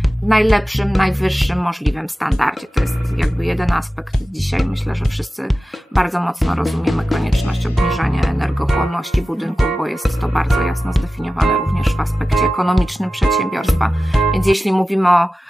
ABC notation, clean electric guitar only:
X:1
M:4/4
L:1/8
Q:1/4=66
K:Bbm
V:1 name="Clean electric guitar"
z8 | z8 | z [FBd] z [FBd] z [FBd] z [FBd] | z [EAc] z [EAc] z [EAc] z [EAc] |]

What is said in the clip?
najlepszym, najwyższym możliwym standardzie. To jest jakby jeden aspekt. Dzisiaj myślę, że wszyscy bardzo mocno rozumiemy konieczność obniżania energochłonności budynków, bo jest to bardzo jasno zdefiniowane również w aspekcie ekonomicznym przedsiębiorstwa. Więc jeśli mówimy o